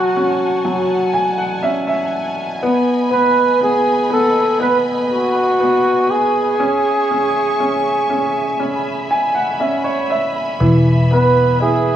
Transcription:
Already playing: F#3 C#4 F#4 F#5 G#5 A5
0.16 C#4
0.65 F#3
1.14 G#5
1.38 F#5
1.63 C#4 E5
1.87 E5
2.63 B3 D#5 B5
3.11 B3 B4
3.61 B3 G#4
4.10 B3 A4
4.60 B3 B4
5.13 F#4
5.60 B3
6.11 G#4
6.60 C#4 E5 C#6
7.11 C#4
7.60 C#4
8.10 C#4
8.59 C#4 B5
9.11 G#5
9.35 F#5
9.60 C#4 E5
9.84 C#5
10.10 E5
10.60 E1 E3
11.11 B3 B4
11.60 E4 G#4

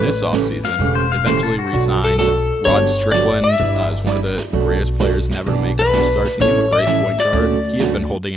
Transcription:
Already playing: A1 B4
0.33 C#3 E3 A3 C#4 G4, snare, hi-hat pedal
0.64 F5, snare
0.79 E1 C#3 E3 A3 C#4 G4, brush sweep
0.95 C5
1.12 F5
1.26 C#3 E3 A3 C#4 G4 C5, snare, hi-hat pedal
1.43 A4
1.59 F#4
1.72 B1 B2 F#3 A3 D4 F#4, brush sweep
2.04 A4
2.19 B2 F#3 A3 D4 F#4 A4, snare, hi-hat pedal
2.65 G1 D3 F#3 B3 D4 G4 C#5, brush sweep
3.12 D3 F#3 B3 D4 G4 D5, snare, hi-hat pedal
3.44 E5
3.59 G1 G3 D4 E4 B4, brush sweep
4.06 G3 D4 E4 B4, snare, hi-hat pedal
4.38 snare
4.53 B1 B2 F#3 A3 D4 F#4, brush sweep
4.99 B2 F#3 A3 D4 F#4, snare, hi-hat pedal
5.31 snare
5.46 B1 B2 E3 B3 D4 G#4, brush sweep
5.79 B4
5.93 B2 E3 B3 D4 G#4, snare, hi-hat pedal
6.25 snare
6.40 A1 E3 G3 C#4 E4 A4 C#5, brush sweep
6.73 E5
6.86 E3 G3 C#4 E4 A4, snare, hi-hat pedal
7.18 D5, snare
7.33 D2 D3 F#3 A3 C#4 F#4, brush sweep
7.79 D3 F#3 A3 C#4 F#4, snare, hi-hat pedal

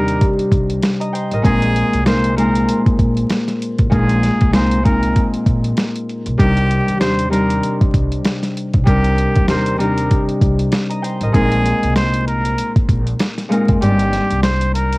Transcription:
Already playing: D#2 C3 G3 D4 D#4 G4 A#4
0.08 closed hi-hat
0.21 kick, closed hi-hat
0.39 muted upright bass stroke, closed hi-hat
0.52 C2, kick, closed hi-hat
0.70 closed hi-hat
0.82 snare, closed hi-hat
1.00 D#5 A#5, closed hi-hat
1.13 C5 G5, closed hi-hat
1.31 A1 A#4 D#5, closed hi-hat
1.42 A#1 A#2 G#3 C4 D#4 G#4 A#4, kick, closed hi-hat
1.62 closed hi-hat
1.76 closed hi-hat
1.93 C2, closed hi-hat
2.04 A#2 G#3 C4 D#4 A#4 C5, snare, closed hi-hat
2.24 closed hi-hat
2.36 A#2 G#3 C4 D#4 A#4 C5, closed hi-hat
2.55 closed hi-hat
2.69 closed hi-hat
2.86 muted upright bass stroke, kick, closed hi-hat
2.99 A#1, kick, closed hi-hat
3.17 closed hi-hat
3.30 snare, closed hi-hat
3.48 snare, closed hi-hat
3.62 closed hi-hat
3.79 A1, kick, closed hi-hat
3.90 A#1 A#2 G#3 C4 D4 G#4 A#4, kick, closed hi-hat
3.98 D#4
4.09 closed hi-hat
4.23 snare, closed hi-hat
4.41 C2, kick, closed hi-hat
4.52 A#2 G#3 C4 D#4 A#4 C5, snare, closed hi-hat
4.71 closed hi-hat
4.83 A#2 G#3 C4 D#4 A#4, kick, closed hi-hat
5.03 closed hi-hat
5.16 kick, closed hi-hat
5.34 muted upright bass stroke, closed hi-hat
5.46 A#1, kick, closed hi-hat
5.64 closed hi-hat
5.77 snare, closed hi-hat
5.96 closed hi-hat
6.09 closed hi-hat
6.26 B1, closed hi-hat
6.38 C2 C3 G3 D4 D#4 G4 A#4, kick, closed hi-hat
6.57 closed hi-hat
6.71 closed hi-hat
6.88 D#2, closed hi-hat
7.00 C3 G3 D4 D#4 C5, snare, closed hi-hat
7.19 closed hi-hat
7.30 C3 G3 D4 D#4 A#4 C5, closed hi-hat
7.50 closed hi-hat
7.63 closed hi-hat
7.81 kick, closed hi-hat
7.94 C2, kick, closed hi-hat
8.12 closed hi-hat
8.24 snare, closed hi-hat
8.43 snare, closed hi-hat
8.57 closed hi-hat
8.73 B1, kick, closed hi-hat
8.85 C2 C3 G3 D4 D#4 G4 A#4, kick, closed hi-hat
9.04 closed hi-hat
9.18 closed hi-hat
9.35 D#2, kick, closed hi-hat
9.47 C3 G3 D4 D#4 A#4 C5, snare, closed hi-hat
9.66 closed hi-hat
9.77 C3 G3 D4 D#4 G4 A#4, closed hi-hat
9.97 closed hi-hat
10.11 kick, closed hi-hat
10.28 muted upright bass stroke, closed hi-hat
10.41 C2, kick, closed hi-hat
10.59 closed hi-hat
10.72 snare, closed hi-hat
10.90 D#5 A#5, closed hi-hat
11.02 C5 G5, closed hi-hat
11.21 A1 A#4 D#5, closed hi-hat
11.32 A#1 A#2 G#3 C4 D#4 G#4 A#4, kick, closed hi-hat
11.52 closed hi-hat
11.66 closed hi-hat
11.83 C2, closed hi-hat
11.96 C5, snare, closed hi-hat
12.14 closed hi-hat
12.27 A#4, closed hi-hat
12.45 closed hi-hat
12.58 closed hi-hat
12.76 kick, closed hi-hat
12.89 A#1, kick, closed hi-hat
13.07 closed hi-hat
13.20 snare, closed hi-hat
13.38 snare, closed hi-hat
13.49 A#2 G#3 C4 D#4 A#4, closed hi-hat
13.68 F#1, kick, closed hi-hat
13.81 G1 G2 G3 C4 D4 G4 D5, closed hi-hat
13.99 closed hi-hat
14.13 snare, closed hi-hat
14.31 C2, closed hi-hat
14.43 C5, snare, closed hi-hat
14.61 closed hi-hat
14.74 A#4, closed hi-hat
14.93 closed hi-hat

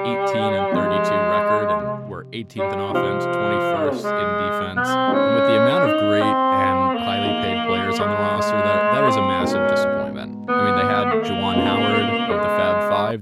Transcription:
Already playing: C2 F3 G3 C4 D#4 F4 G4
0.71 F2 F3 G#3 C4 D#4 F4 G4
1.79 C3
2.58 G3
2.89 C2 D#4 F4 G4
2.94 F3
4.03 G#3
4.72 B1
4.77 C4
5.07 A#1 C#3 G#3 D#4 F4
5.12 C#4 C5
5.85 D#4
6.21 C4
6.94 A#3
7.23 F2 D#4 F4 G#4 D#5
8.00 G#3
8.32 A2
8.37 G#3
9.08 C4
9.39 G#2 B2 G#3 C#4 D#4 F#4 A#4
10.47 D#2 B3
11.12 A3
11.22 A#3
11.53 C#2 B2 G#3 C#4
11.57 D#4 F4
12.30 G#3

